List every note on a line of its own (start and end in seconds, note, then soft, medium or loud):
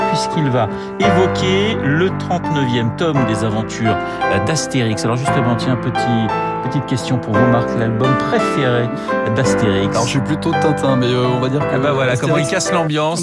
0.00 0.99 C2 medium
0.00 0.33 C3 medium
0.00 0.68 G3 medium
0.00 1.05 E4 medium
0.00 1.05 G4 medium
0.00 1.04 A4 medium
0.00 1.05 E5 medium
0.00 1.04 G5 medium
0.00 0.65 A5 medium
0.33 1.00 C3 medium
0.68 1.02 G3 medium
1.02 3.12 G1 medium
1.02 3.11 G2 medium
1.02 1.78 F4 medium
1.02 1.79 B4 medium
1.02 1.78 D5 medium
1.02 1.77 F5 loud
1.38 2.07 D3 soft
1.73 3.11 B3 medium
2.08 2.79 D3 medium
2.44 3.13 D4 soft
2.44 3.12 A5 medium
2.80 3.15 D3 soft
3.15 5.23 A1 medium
3.15 5.23 A2 medium
3.15 3.83 E4 medium
3.15 3.84 G4 medium
3.15 3.83 C5 medium
3.15 3.89 E5 medium
3.54 4.89 G3 soft
3.85 4.56 C4 soft
3.85 4.20 F4 medium
3.85 4.22 F5 medium
4.21 4.91 E3 medium
4.21 4.89 G4 medium
4.21 4.88 C5 medium
4.21 4.87 G5 medium
4.58 5.25 C4 medium
4.92 5.26 E3 medium
5.25 7.31 A1 medium
5.25 7.30 A2 medium
5.25 5.92 F4 medium
5.25 5.92 C5 medium
5.25 5.97 F5 medium
5.61 6.95 F3 medium
5.95 7.30 A3 medium
5.95 6.28 G4 medium
5.95 6.31 G5 medium
6.29 6.98 E3 medium
6.29 6.96 A4 medium
6.29 6.95 E5 medium
6.29 6.95 A5 medium
6.64 7.32 C4 medium
7.00 7.33 E3 medium
7.34 9.42 C2 medium
7.34 9.42 C3 medium
7.34 8.01 C4 medium
7.34 8.01 E4 medium
7.34 8.00 A4 medium
7.34 8.06 C5 medium
7.69 8.38 G3 medium
8.04 8.73 A3 medium
8.04 8.38 D4 medium
8.04 8.40 D5 loud
8.39 9.09 G3 medium
8.39 9.06 E4 medium
8.39 9.06 A4 medium
8.39 9.12 E5 loud
8.75 9.43 A3 medium
9.08 9.44 G3 medium
9.08 9.43 C4 medium
9.08 9.42 C5 medium
9.44 11.57 G1 medium
9.44 10.15 G2 medium
9.44 11.22 B3 medium
9.44 11.22 D4 medium
9.44 11.22 F4 medium
9.44 10.53 B4 medium
9.80 10.51 D3 medium
10.16 10.87 G2 medium
10.53 11.22 D3 medium
10.53 11.58 B4 medium
10.53 11.64 G5 medium
10.88 11.58 G2 medium
10.88 11.23 D5 medium
11.24 11.59 D3 soft
11.24 11.58 E5 medium
11.60 12.88 A1 medium
11.60 12.88 A2 medium
11.60 12.63 B4 soft
11.60 12.28 E5 medium
11.96 12.88 E3 soft
12.30 12.88 E4 soft
12.30 12.63 E5 medium
12.65 12.88 G4 medium
12.65 12.88 B4 medium
12.65 12.88 D5 medium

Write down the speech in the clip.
puisqu'il va évoquer le 39e tome des aventures euh, d'Astérix. Alors justement, tiens, petit, petite question pour vous, Marc, l'album préféré d'Astérix. Alors je suis plutôt Tintin, mais euh, on va dire que... Ah bah voilà, Astérix- comment il casse l'ambiance.